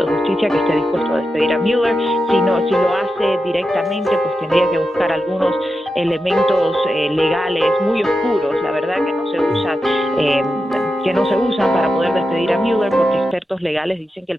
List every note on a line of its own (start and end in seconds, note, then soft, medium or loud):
0.07 0.42 D4 medium
0.07 0.42 F4 medium
0.07 0.43 G#4 medium
0.07 0.43 A#4 medium
0.50 0.86 D4 loud
0.50 0.86 F4 medium
0.50 0.87 G#4 medium
0.50 0.87 A#4 loud
0.95 1.31 A#3 medium
0.95 1.31 D#4 medium
0.95 1.31 G4 medium
0.95 1.32 A#4 medium
1.39 1.75 A#3 medium
1.39 1.75 D#4 medium
1.39 1.75 G4 medium
1.39 1.75 A#4 medium
1.83 2.19 A#3 medium
1.83 2.19 D#4 medium
1.83 2.20 G4 medium
1.83 2.20 A#4 loud
2.06 2.27 A#5 medium
2.28 2.64 A#3 loud
2.28 2.64 D#4 medium
2.28 2.64 G4 medium
2.28 2.65 A#4 loud
2.28 2.70 G5 medium
2.71 3.08 G4 loud
2.71 3.08 G#4 medium
2.71 3.09 C5 loud
3.16 3.52 G4 medium
3.16 3.53 G#4 medium
3.16 3.23 A#4 medium
3.23 3.56 C5 medium
3.62 3.97 G4 medium
3.62 3.98 G#4 medium
3.62 3.68 C#5 medium
3.69 4.01 D5 medium
4.05 4.41 G4 medium
4.05 4.42 G#4 medium
4.05 4.42 C5 medium
4.50 4.86 D#4 medium
4.50 4.86 A#4 medium
4.50 4.86 C5 loud
4.94 5.30 D#4 medium
4.94 5.31 A#4 medium
4.94 5.31 C5 medium
5.40 5.45 D4 medium
5.40 5.75 A#4 medium
5.40 5.76 C5 medium
5.45 5.78 D#4 medium
5.86 6.06 G5 medium
6.08 6.49 D#5 medium
6.30 6.64 G4 loud
6.30 6.65 G#4 medium
6.30 6.35 A#4 medium
6.37 6.68 C5 loud
6.73 7.08 G4 medium
6.73 7.08 G#4 medium
6.73 7.09 C5 medium
7.18 7.52 G4 medium
7.18 7.52 G#4 medium
7.18 7.53 A#4 medium
7.60 7.96 G4 medium
7.60 7.96 G#4 medium
7.60 7.96 C5 loud
8.04 8.40 D#4 loud
8.04 8.40 G#4 loud
8.04 8.41 A#4 loud
8.50 8.85 D#4 medium
8.50 8.85 G#4 medium
8.50 8.86 A#4 medium
8.95 9.00 C#4 medium
8.95 9.30 G#4 medium
8.95 9.30 A#4 medium
8.99 9.32 D4 medium
9.38 9.73 D4 medium
9.38 9.73 G#4 medium
9.38 9.74 A#4 medium
9.82 10.17 C4 medium
9.82 10.18 G4 loud
9.82 10.18 G#4 loud
10.27 10.61 C4 medium
10.27 10.62 G4 medium
10.27 10.62 G#4 medium
10.70 11.05 C4 medium
10.70 11.06 G4 medium
10.70 11.06 G#4 medium
11.14 11.49 C4 medium
11.14 11.50 G4 medium
11.14 11.50 A#4 loud
11.59 11.94 G3 loud
11.59 11.94 C4 loud
11.59 11.95 E4 loud
11.59 11.95 A#4 loud
12.04 12.38 G3 medium
12.04 12.38 C4 medium
12.04 12.38 E4 medium
12.04 12.39 A#4 medium
12.46 12.81 G3 medium
12.46 12.81 C4 medium
12.46 12.82 E4 medium
12.46 12.82 A#4 medium
12.91 13.26 G3 medium
12.91 13.26 C4 medium
12.91 12.97 D4 medium
12.91 13.27 C5 loud
12.97 13.29 E4 medium